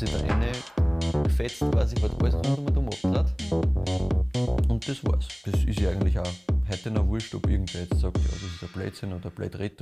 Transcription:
0.06 analog synth bass D1, open hi-hat, tambourine
0.18 closed hi-hat, tambourine
0.30 kick, clap, closed hi-hat
0.42 analog synth bass A1, closed hi-hat, tambourine
0.54 open hi-hat, tambourine
0.66 closed hi-hat, tambourine
0.78 analog synth bass E2, kick
1.01 open hi-hat
1.14 analog synth bass D2
1.25 kick
1.49 open hi-hat
1.61 analog synth bass D2
1.73 analog synth bass E2, kick
1.96 kick, open hi-hat
2.09 analog synth bass E1
2.20 analog synth bass E2, kick
2.33 analog synth bass E2
2.44 analog synth bass C#3, open hi-hat
2.68 kick
2.92 open hi-hat
3.04 analog synth bass F#2
3.15 kick
3.39 analog synth bass E2, open hi-hat
3.52 analog synth bass E2
3.63 kick
3.76 analog synth bass F#1
3.87 analog synth bass F#2, open hi-hat
3.99 analog synth bass F#1
4.11 analog synth bass F#2, kick
4.34 analog synth bass B2, open hi-hat
4.47 analog synth bass B1
4.58 kick
4.82 open hi-hat
5.06 kick
5.30 open hi-hat
5.54 kick
5.77 kick, open hi-hat
6.01 kick
6.25 open hi-hat
6.49 kick
6.72 open hi-hat
6.96 kick
7.20 open hi-hat
7.44 kick
7.67 open hi-hat
7.92 kick
8.15 kick, crash

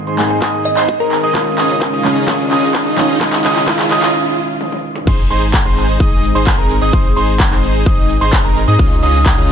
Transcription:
Already playing: grand piano G#2 D#3 G#3 C4 G#4, analog synth pad G#2 D#3 C4 G#4, riser
0.07 supersaw synth D#4 G#4 C5, grand piano C6, closed hi-hat
0.18 grand piano G#2 D#3 G#3 C4 G#4, kalimba G#5, clap, open hi-hat
0.30 kalimba G#5, closed hi-hat
0.42 supersaw synth D#4 G#4 D#5, grand piano D#6, kick, clap, closed hi-hat
0.54 closed hi-hat
0.65 kalimba D#5, open hi-hat
0.77 supersaw synth D#4 G#4 C5, kalimba D#5, grand piano C6, clap, closed hi-hat
0.88 kick, closed hi-hat
1.00 supersaw synth D#4 G#4 A#4, kalimba A#4, grand piano A#5, closed hi-hat
1.12 clap, open hi-hat
1.23 supersaw synth D#4 G#4 D#5, grand piano D#6, closed hi-hat
1.34 analog synth pad C#3 G#3 D#4 F4, grand piano D#3 G#3 C#4 F4, supersaw synth C#4 D#4 F4 G#4 D#5, kick, clap, closed hi-hat
1.58 supersaw synth C#4 D#4 F4 G#4 D#5, grand piano D#6, clap, open hi-hat
1.70 closed hi-hat
1.82 kick, clap, closed hi-hat
1.93 supersaw synth C#4 D#4 F4 G#4 D#5, grand piano D#6
2.04 grand piano D#3 G#3 C#4 F4, clap, open hi-hat
2.16 closed hi-hat
2.27 grand piano D#3 G#3 C#4 F4 D#6, supersaw synth C#4 D#4 F4 G#4 D#5, kick, clap, closed hi-hat
2.40 closed hi-hat
2.51 supersaw synth C#4 D#4 F4 G#4 D#5, grand piano D#6, clap, open hi-hat
2.63 closed hi-hat
2.75 kick, clap, closed hi-hat
2.86 supersaw synth C#4 D#4 F4 G#4 D#5, grand piano D#6, closed hi-hat
2.97 grand piano D#3 G#3 C#4 F4, clap, open hi-hat
3.10 closed hi-hat
3.20 grand piano D#3 G#3 C#4 F4 D#6, supersaw synth C#4 D#4 F4 G#4 D#5, kick, clap, closed hi-hat
3.33 clap
3.44 supersaw synth C#4 D#4 F4 G#4 D#5, grand piano D#6, clap, open hi-hat
3.56 clap, closed hi-hat
3.66 grand piano D#3 G#3 C#4 F4 D#6, supersaw synth C#4 D#4 F4 G#4 D#5, kick, clap, closed hi-hat
3.79 clap, closed hi-hat
3.91 supersaw synth C#4 D#4 F4 G#4 D#5, grand piano D#6, clap, open hi-hat
4.03 clap, closed hi-hat
4.61 high tom
4.72 high tom
4.96 mid tom
5.07 sub bass G#1, analog synth pad G#3 C4 D#4, supersaw synth D#4 G#4 C5, grand piano C6, kick, closed hi-hat, crash, shaker
5.19 closed hi-hat
5.30 sub bass G#1, supersaw synth D#4 G#4 C5, grand piano C6, open hi-hat, shaker
5.42 closed hi-hat, shaker
5.54 kick, clap, closed hi-hat, shaker
5.65 sub bass G#1, supersaw synth D#4 G#4 C5, grand piano C6, closed hi-hat
5.77 clap, open hi-hat, shaker
5.89 closed hi-hat, shaker
6.00 sub bass G#1, supersaw synth D#4 G#4 D#5, grand piano D#6, kick, closed hi-hat, shaker
6.12 closed hi-hat
6.24 open hi-hat, shaker
6.35 sub bass G#1, supersaw synth D#4 G#4 C5, grand piano C6, closed hi-hat, shaker
6.47 kick, clap, closed hi-hat, shaker
6.58 sub bass G#1, supersaw synth D#4 G#4 A#4, grand piano A#5, closed hi-hat
6.70 open hi-hat, shaker
6.82 sub bass G#1, supersaw synth D#4 G#4 D#5, grand piano D#6, closed hi-hat, shaker
6.93 sub bass G#1, supersaw synth D#4 G#4 C5, grand piano C6, kick, closed hi-hat, shaker
7.05 closed hi-hat
7.16 sub bass G#1, supersaw synth D#4 G#4 C5, grand piano C6, open hi-hat, shaker
7.28 closed hi-hat, shaker
7.40 kick, clap, closed hi-hat, shaker
7.51 sub bass G#1, supersaw synth D#4 G#4 C5, grand piano C6, clap, closed hi-hat
7.63 open hi-hat, shaker
7.75 closed hi-hat, shaker
7.86 sub bass G#1, supersaw synth D#4 G#4 D#5, grand piano D#6, kick, closed hi-hat, shaker
7.98 closed hi-hat
8.10 open hi-hat, shaker
8.21 sub bass G#1, supersaw synth D#4 G#4 C5, grand piano C6, closed hi-hat, shaker
8.33 kick, clap, closed hi-hat, shaker
8.45 sub bass G#1, supersaw synth D#4 G#4 A#4, grand piano A#5, closed hi-hat
8.56 open hi-hat, shaker
8.68 sub bass G#2, supersaw synth D#4 G#4 D#5, grand piano D#6, closed hi-hat, shaker
8.79 sub bass C#2, analog synth pad C#3 C#4 F4, supersaw synth C#4 D#4 F4 G#4 D#5, grand piano D#6, kick, closed hi-hat, shaker
8.91 closed hi-hat
9.03 sub bass C#2, supersaw synth C#4 D#4 F4 G#4 D#5, grand piano D#6, open hi-hat, shaker
9.14 closed hi-hat, shaker
9.26 kick, clap, closed hi-hat, shaker
9.37 sub bass C#2, supersaw synth C#4 D#4 F4 G#4 D#5, grand piano D#6, closed hi-hat

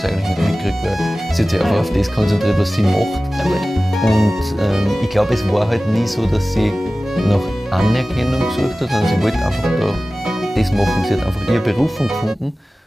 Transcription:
Already playing: fiddle E5
0.06 upright bass E2, steel-string acoustic guitar E2
0.23 fiddle F#5
0.36 steel-string acoustic guitar E3 G#3 B3 E4, fiddle E5
0.52 steel-string acoustic guitar B3 E4, fiddle F#5
0.67 upright bass B1, steel-string acoustic guitar B2
0.85 fiddle G#5
0.98 steel-string acoustic guitar E3 G#3 B3 E4
1.15 steel-string acoustic guitar B3 E4, fiddle F#5
1.29 steel-string acoustic guitar E2, upright bass E2, fiddle E5
1.47 fiddle D#5
1.59 steel-string acoustic guitar E3 G#3 B3 E4, fiddle C#5
1.77 steel-string acoustic guitar B3 E4, fiddle B4
1.91 upright bass B1, steel-string acoustic guitar B2
2.08 fiddle D#5
2.21 steel-string acoustic guitar E3 G#3 B3 E4, fiddle E5
2.38 steel-string acoustic guitar B3 E4, fiddle C#5
2.52 steel-string acoustic guitar F#2, upright bass F#2
2.70 fiddle D#5
2.83 steel-string acoustic guitar F#3 A#3 C#4 F#4, fiddle F#5
3.00 steel-string acoustic guitar C#4 F#4
3.13 upright bass C#2, steel-string acoustic guitar C#3
3.32 fiddle G#5
3.44 steel-string acoustic guitar F#3 A#3 C#4 F#4, fiddle A#5
3.62 steel-string acoustic guitar C#4 F#4, fiddle F#5
3.76 steel-string acoustic guitar F#2, upright bass F#2
3.93 resonator guitar played with a steel bar A#4, fiddle G#5
4.06 upright bass E2, steel-string acoustic guitar F#3 A#3 C#4 F#4, resonator guitar played with a steel bar C#5, fiddle A#5
4.38 upright bass D#2, steel-string acoustic guitar C#3
4.57 fiddle C#5
4.68 upright bass C#2, steel-string acoustic guitar F#3 A#3 C#4 F#4, fiddle D#5
4.87 fiddle B4
5.00 upright bass B1, steel-string acoustic guitar B2
5.18 fiddle C#5
5.31 steel-string acoustic guitar F#3 B3 D#4 F#4, fiddle D#5
5.48 steel-string acoustic guitar D#4 F#4, fiddle B4
5.62 upright bass F#1, steel-string acoustic guitar F#2
5.80 fiddle C#5
5.93 steel-string acoustic guitar F#3 B3 D#4 F#4, fiddle B4
6.09 steel-string acoustic guitar D#4 F#4, fiddle A#4
6.24 upright bass F#1, steel-string acoustic guitar F#2
6.55 steel-string acoustic guitar F#3 A#3 C#4 F#4
6.72 steel-string acoustic guitar C#4 F#4
6.86 upright bass G#1, steel-string acoustic guitar C#3
7.04 fiddle C#5
7.16 upright bass A#1, steel-string acoustic guitar F#3 A#3 C#4 F#4, fiddle D#5
7.33 steel-string acoustic guitar C#4 F#4, fiddle B4
7.48 upright bass B1, steel-string acoustic guitar B2
7.66 fiddle C#5
7.78 upright bass B1, steel-string acoustic guitar F#3 B3 D#4 F#4, mandolin B3 F#4 D#5 B5, fiddle D#5
7.95 steel-string acoustic guitar D#4 F#4
8.09 upright bass C#2, steel-string acoustic guitar F#2, fiddle D#5
8.40 upright bass D#2, steel-string acoustic guitar F#3 B3 D#4 F#4, mandolin B3 F#4 D#5 B5
8.56 steel-string acoustic guitar D#4 F#4, fiddle E5
8.71 steel-string acoustic guitar E2, upright bass E2
8.88 fiddle G#5
9.01 steel-string acoustic guitar E3 G#3 B3 E4, mandolin B3 E4 B4 G#5, fiddle F#5
9.18 steel-string acoustic guitar B3 E4, fiddle E5
9.32 upright bass B1, steel-string acoustic guitar B2, fiddle G#5
9.51 fiddle E5
9.62 steel-string acoustic guitar E3 G#3 B3 E4, mandolin B3 E4 B4 G#5, fiddle C#5
9.79 steel-string acoustic guitar B3 E4, fiddle D#5
9.94 upright bass B1, steel-string acoustic guitar B2
10.12 fiddle F#5
10.24 steel-string acoustic guitar F#3 B3 D#4 F#4, mandolin B3 F#4 D#5 B5, fiddle D#5
10.42 steel-string acoustic guitar D#4 F#4, fiddle F#5
10.56 upright bass F#1, steel-string acoustic guitar F#2
10.73 fiddle G#5
10.86 steel-string acoustic guitar F#3 B3 D#4 F#4, mandolin B3 F#4 D#5 B5
11.04 fiddle F#5
11.17 upright bass B1, steel-string acoustic guitar B2, fiddle D#5
11.35 fiddle D#5
11.47 steel-string acoustic guitar F#3 B3 D#4 F#4, mandolin B3 F#4 D#5 B5, fiddle C#5
11.64 steel-string acoustic guitar D#4 F#4, fiddle B4
11.78 upright bass F#1, steel-string acoustic guitar A#2
11.96 fiddle D#5
12.09 steel-string acoustic guitar G#2, mandolin B3 F#4 D#5 B5, fiddle F#5
12.26 fiddle C#5

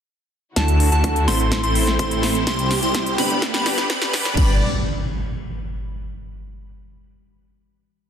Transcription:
0.56 detuned saw bass D2, string section D3 A3 E4 F#4, supersaw synth A3 D4 E4 F#4 A4, digital synth lead A5, kick, snare, closed hi-hat, riser
0.68 closed hi-hat
0.80 open hi-hat
0.92 detuned saw bass D2, supersaw synth A3 D4 E4 F#4 A4, digital synth lead A5, closed hi-hat
1.04 kick, closed hi-hat
1.16 closed hi-hat
1.28 detuned saw bass A1, supersaw synth A3 C4 E4 A4 C5, digital synth lead C6, snare, open hi-hat
1.40 closed hi-hat
1.52 string section A3 C4, kick, snare, closed hi-hat
1.63 detuned saw bass A1, supersaw synth A3 C4 E4 A4 C5, digital synth lead C6, closed hi-hat
1.75 open hi-hat
1.87 snare, closed hi-hat
1.99 detuned saw bass A1, supersaw synth A3 C4 E4 A4 C5, digital synth lead C6, kick, closed hi-hat
2.11 closed hi-hat
2.23 snare, open hi-hat
2.35 closed hi-hat
2.47 detuned saw bass C2, string section C3 C4 G4, supersaw synth G3 C4 E4 G4 C5, digital synth lead C6, kick, snare, closed hi-hat
2.59 closed hi-hat
2.71 snare, open hi-hat
2.82 detuned saw bass C2, supersaw synth G3 C4 E4 G4 C5, digital synth lead C6, closed hi-hat
2.95 kick, snare, closed hi-hat
3.06 closed hi-hat
3.18 detuned saw bass G1, supersaw synth G3 B3 D4 G4 B4, digital synth lead B5, snare, open hi-hat
3.30 closed hi-hat
3.42 string section B3 D4, kick, snare, closed hi-hat
3.54 detuned saw bass G1, supersaw synth G3 B3 D4 G4 B4, digital synth lead B5, snare, closed hi-hat
3.66 snare, open hi-hat
3.78 snare, closed hi-hat
3.90 detuned saw bass G1, supersaw synth G3 B3 D4 G4 B4, digital synth lead B5, kick, snare, closed hi-hat
4.02 snare, closed hi-hat
4.13 snare, open hi-hat
4.25 snare, closed hi-hat
4.37 detuned saw bass G1, string section G3 G4 B4 D5, supersaw synth G3 B3 D4 G4 B4, digital synth lead B5, kick, crash, impact

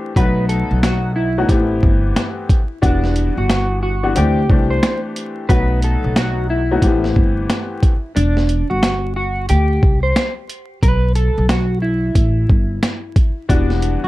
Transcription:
Already playing: upright piano E3 A3 C4 D4 G4
0.16 upright bass B1, upright piano F#3 A3 B3 D#4 F#4, clean electric guitar B4, kick, closed hi-hat
0.49 clean electric guitar A4, closed hi-hat
0.71 upright bass B1
0.83 clean electric guitar F#4, snare, closed hi-hat
1.16 clean electric guitar E4
1.38 upright piano F#3 A3 B3 D#4 F#4
1.49 upright bass A1, upright piano E3 A3 B3 C4 G4, kick, closed hi-hat
1.83 upright bass G1, kick
2.16 snare, closed hi-hat
2.49 kick, closed hi-hat
2.82 upright bass E1, upright piano E3 G3 B3 D4 F#4, clean electric guitar D4, kick, closed hi-hat
3.04 snare
3.16 closed hi-hat
3.37 upright bass G1, clean electric guitar F#4
3.50 snare, closed hi-hat
3.83 clean electric guitar F#4
4.03 upright piano E3 G3 B3 D4 F#4
4.15 upright bass D2, upright piano E3 A3 C4 D4 G4, clean electric guitar G4, closed hi-hat
4.50 upright bass C2, upright piano E3 A3 C4 D4 G4, kick
4.70 clean electric guitar C5
4.83 snare, closed hi-hat
5.16 closed hi-hat
5.49 upright bass B1, upright piano F#3 A3 B3 D#4 F#4, clean electric guitar B4, kick, closed hi-hat
5.82 clean electric guitar A4, closed hi-hat
6.04 upright bass B1
6.16 clean electric guitar F#4, snare, closed hi-hat
6.50 clean electric guitar E4
6.71 upright piano F#3 A3 B3 D#4 F#4
6.82 upright bass A1, upright piano E3 A3 B3 C4 G4, kick, closed hi-hat
7.04 snare
7.16 upright bass G1, kick
7.50 snare, closed hi-hat
7.83 kick, closed hi-hat
8.16 upright bass E1, clean electric guitar D4, closed hi-hat
8.37 snare
8.49 closed hi-hat
8.70 upright bass G1, clean electric guitar F#4
8.83 snare, closed hi-hat
9.16 clean electric guitar F#4
9.49 upright bass D2, clean electric guitar G4, closed hi-hat
9.83 upright bass C2, kick
10.03 clean electric guitar C5
10.16 snare, closed hi-hat
10.49 closed hi-hat
10.83 upright bass B1, clean electric guitar B4, kick, closed hi-hat
11.15 clean electric guitar A4, closed hi-hat
11.38 upright bass B1
11.49 clean electric guitar F#4, snare, closed hi-hat
11.82 clean electric guitar E4
12.15 upright bass A1, kick, closed hi-hat
12.50 upright bass G1, kick
12.83 snare, closed hi-hat
13.16 kick, closed hi-hat
13.49 upright bass E1, upright piano E3 G3 B3 D4 F#4, clean electric guitar D4, kick, closed hi-hat
13.70 snare
13.82 closed hi-hat
14.04 upright bass G1, clean electric guitar F#4

